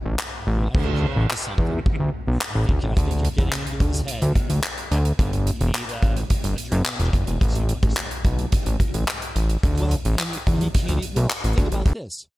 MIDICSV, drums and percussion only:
0, 0, Header, 1, 2, 480
1, 0, Start_track
1, 0, Key_signature, 2, "major"
1, 0, Tempo, 555556
1, 645, Time_signature, 4, 2, 24, 8
1, 10310, End_track
2, 0, Start_track
2, 0, Title_t, "Drums"
2, 165, Note_on_c, 9, 39, 114
2, 251, Note_off_c, 9, 39, 0
2, 645, Note_on_c, 9, 36, 116
2, 645, Note_on_c, 9, 49, 92
2, 731, Note_off_c, 9, 36, 0
2, 731, Note_off_c, 9, 49, 0
2, 1126, Note_on_c, 9, 39, 98
2, 1212, Note_off_c, 9, 39, 0
2, 1366, Note_on_c, 9, 36, 83
2, 1452, Note_off_c, 9, 36, 0
2, 1607, Note_on_c, 9, 36, 103
2, 1694, Note_off_c, 9, 36, 0
2, 2085, Note_on_c, 9, 39, 118
2, 2171, Note_off_c, 9, 39, 0
2, 2323, Note_on_c, 9, 36, 94
2, 2410, Note_off_c, 9, 36, 0
2, 2564, Note_on_c, 9, 36, 114
2, 2565, Note_on_c, 9, 42, 88
2, 2651, Note_off_c, 9, 36, 0
2, 2651, Note_off_c, 9, 42, 0
2, 2685, Note_on_c, 9, 42, 52
2, 2771, Note_off_c, 9, 42, 0
2, 2804, Note_on_c, 9, 42, 71
2, 2890, Note_off_c, 9, 42, 0
2, 2924, Note_on_c, 9, 36, 107
2, 2924, Note_on_c, 9, 42, 50
2, 3010, Note_off_c, 9, 42, 0
2, 3011, Note_off_c, 9, 36, 0
2, 3045, Note_on_c, 9, 42, 95
2, 3046, Note_on_c, 9, 39, 102
2, 3131, Note_off_c, 9, 42, 0
2, 3132, Note_off_c, 9, 39, 0
2, 3168, Note_on_c, 9, 42, 53
2, 3254, Note_off_c, 9, 42, 0
2, 3286, Note_on_c, 9, 36, 90
2, 3286, Note_on_c, 9, 42, 70
2, 3372, Note_off_c, 9, 36, 0
2, 3372, Note_off_c, 9, 42, 0
2, 3407, Note_on_c, 9, 42, 48
2, 3493, Note_off_c, 9, 42, 0
2, 3525, Note_on_c, 9, 42, 97
2, 3611, Note_off_c, 9, 42, 0
2, 3644, Note_on_c, 9, 42, 58
2, 3731, Note_off_c, 9, 42, 0
2, 3763, Note_on_c, 9, 36, 91
2, 3765, Note_on_c, 9, 42, 66
2, 3849, Note_off_c, 9, 36, 0
2, 3851, Note_off_c, 9, 42, 0
2, 3885, Note_on_c, 9, 42, 64
2, 3971, Note_off_c, 9, 42, 0
2, 4004, Note_on_c, 9, 42, 83
2, 4005, Note_on_c, 9, 39, 123
2, 4090, Note_off_c, 9, 42, 0
2, 4091, Note_off_c, 9, 39, 0
2, 4126, Note_on_c, 9, 42, 52
2, 4213, Note_off_c, 9, 42, 0
2, 4247, Note_on_c, 9, 42, 76
2, 4333, Note_off_c, 9, 42, 0
2, 4364, Note_on_c, 9, 42, 50
2, 4451, Note_off_c, 9, 42, 0
2, 4485, Note_on_c, 9, 36, 114
2, 4486, Note_on_c, 9, 42, 89
2, 4571, Note_off_c, 9, 36, 0
2, 4572, Note_off_c, 9, 42, 0
2, 4606, Note_on_c, 9, 42, 53
2, 4693, Note_off_c, 9, 42, 0
2, 4725, Note_on_c, 9, 42, 68
2, 4811, Note_off_c, 9, 42, 0
2, 4844, Note_on_c, 9, 42, 52
2, 4931, Note_off_c, 9, 42, 0
2, 4966, Note_on_c, 9, 42, 90
2, 4967, Note_on_c, 9, 39, 101
2, 5052, Note_off_c, 9, 42, 0
2, 5053, Note_off_c, 9, 39, 0
2, 5088, Note_on_c, 9, 42, 55
2, 5174, Note_off_c, 9, 42, 0
2, 5205, Note_on_c, 9, 42, 71
2, 5206, Note_on_c, 9, 36, 88
2, 5291, Note_off_c, 9, 42, 0
2, 5292, Note_off_c, 9, 36, 0
2, 5326, Note_on_c, 9, 42, 48
2, 5413, Note_off_c, 9, 42, 0
2, 5444, Note_on_c, 9, 42, 102
2, 5447, Note_on_c, 9, 36, 99
2, 5531, Note_off_c, 9, 42, 0
2, 5534, Note_off_c, 9, 36, 0
2, 5563, Note_on_c, 9, 42, 56
2, 5650, Note_off_c, 9, 42, 0
2, 5684, Note_on_c, 9, 42, 67
2, 5771, Note_off_c, 9, 42, 0
2, 5804, Note_on_c, 9, 42, 62
2, 5890, Note_off_c, 9, 42, 0
2, 5922, Note_on_c, 9, 42, 83
2, 5923, Note_on_c, 9, 39, 116
2, 6009, Note_off_c, 9, 42, 0
2, 6010, Note_off_c, 9, 39, 0
2, 6044, Note_on_c, 9, 42, 57
2, 6130, Note_off_c, 9, 42, 0
2, 6163, Note_on_c, 9, 36, 93
2, 6165, Note_on_c, 9, 42, 75
2, 6249, Note_off_c, 9, 36, 0
2, 6252, Note_off_c, 9, 42, 0
2, 6283, Note_on_c, 9, 42, 49
2, 6369, Note_off_c, 9, 42, 0
2, 6404, Note_on_c, 9, 36, 113
2, 6405, Note_on_c, 9, 42, 89
2, 6491, Note_off_c, 9, 36, 0
2, 6491, Note_off_c, 9, 42, 0
2, 6525, Note_on_c, 9, 42, 53
2, 6611, Note_off_c, 9, 42, 0
2, 6643, Note_on_c, 9, 42, 68
2, 6730, Note_off_c, 9, 42, 0
2, 6763, Note_on_c, 9, 42, 51
2, 6764, Note_on_c, 9, 36, 107
2, 6849, Note_off_c, 9, 42, 0
2, 6850, Note_off_c, 9, 36, 0
2, 6885, Note_on_c, 9, 39, 102
2, 6885, Note_on_c, 9, 42, 98
2, 6971, Note_off_c, 9, 42, 0
2, 6972, Note_off_c, 9, 39, 0
2, 7007, Note_on_c, 9, 42, 55
2, 7093, Note_off_c, 9, 42, 0
2, 7124, Note_on_c, 9, 42, 72
2, 7125, Note_on_c, 9, 36, 89
2, 7210, Note_off_c, 9, 42, 0
2, 7212, Note_off_c, 9, 36, 0
2, 7246, Note_on_c, 9, 42, 47
2, 7332, Note_off_c, 9, 42, 0
2, 7363, Note_on_c, 9, 42, 101
2, 7367, Note_on_c, 9, 36, 107
2, 7449, Note_off_c, 9, 42, 0
2, 7453, Note_off_c, 9, 36, 0
2, 7483, Note_on_c, 9, 42, 60
2, 7570, Note_off_c, 9, 42, 0
2, 7602, Note_on_c, 9, 36, 88
2, 7604, Note_on_c, 9, 42, 68
2, 7689, Note_off_c, 9, 36, 0
2, 7691, Note_off_c, 9, 42, 0
2, 7725, Note_on_c, 9, 42, 66
2, 7811, Note_off_c, 9, 42, 0
2, 7843, Note_on_c, 9, 42, 82
2, 7844, Note_on_c, 9, 39, 115
2, 7930, Note_off_c, 9, 42, 0
2, 7931, Note_off_c, 9, 39, 0
2, 7965, Note_on_c, 9, 42, 54
2, 8052, Note_off_c, 9, 42, 0
2, 8086, Note_on_c, 9, 42, 75
2, 8172, Note_off_c, 9, 42, 0
2, 8203, Note_on_c, 9, 42, 50
2, 8289, Note_off_c, 9, 42, 0
2, 8324, Note_on_c, 9, 36, 116
2, 8325, Note_on_c, 9, 42, 93
2, 8411, Note_off_c, 9, 36, 0
2, 8411, Note_off_c, 9, 42, 0
2, 8445, Note_on_c, 9, 42, 53
2, 8531, Note_off_c, 9, 42, 0
2, 8563, Note_on_c, 9, 42, 67
2, 8650, Note_off_c, 9, 42, 0
2, 8683, Note_on_c, 9, 42, 53
2, 8769, Note_off_c, 9, 42, 0
2, 8805, Note_on_c, 9, 39, 100
2, 8805, Note_on_c, 9, 42, 97
2, 8891, Note_off_c, 9, 42, 0
2, 8892, Note_off_c, 9, 39, 0
2, 8926, Note_on_c, 9, 42, 56
2, 9013, Note_off_c, 9, 42, 0
2, 9045, Note_on_c, 9, 36, 92
2, 9045, Note_on_c, 9, 42, 72
2, 9131, Note_off_c, 9, 42, 0
2, 9132, Note_off_c, 9, 36, 0
2, 9166, Note_on_c, 9, 42, 48
2, 9252, Note_off_c, 9, 42, 0
2, 9284, Note_on_c, 9, 42, 102
2, 9287, Note_on_c, 9, 36, 107
2, 9370, Note_off_c, 9, 42, 0
2, 9373, Note_off_c, 9, 36, 0
2, 9403, Note_on_c, 9, 42, 59
2, 9490, Note_off_c, 9, 42, 0
2, 9524, Note_on_c, 9, 42, 66
2, 9611, Note_off_c, 9, 42, 0
2, 9644, Note_on_c, 9, 42, 64
2, 9730, Note_off_c, 9, 42, 0
2, 9764, Note_on_c, 9, 39, 118
2, 9764, Note_on_c, 9, 42, 86
2, 9850, Note_off_c, 9, 42, 0
2, 9851, Note_off_c, 9, 39, 0
2, 9885, Note_on_c, 9, 42, 56
2, 9972, Note_off_c, 9, 42, 0
2, 10003, Note_on_c, 9, 36, 95
2, 10006, Note_on_c, 9, 42, 77
2, 10089, Note_off_c, 9, 36, 0
2, 10092, Note_off_c, 9, 42, 0
2, 10123, Note_on_c, 9, 42, 50
2, 10210, Note_off_c, 9, 42, 0
2, 10244, Note_on_c, 9, 36, 117
2, 10245, Note_on_c, 9, 42, 88
2, 10310, Note_off_c, 9, 36, 0
2, 10310, Note_off_c, 9, 42, 0
2, 10310, End_track
0, 0, End_of_file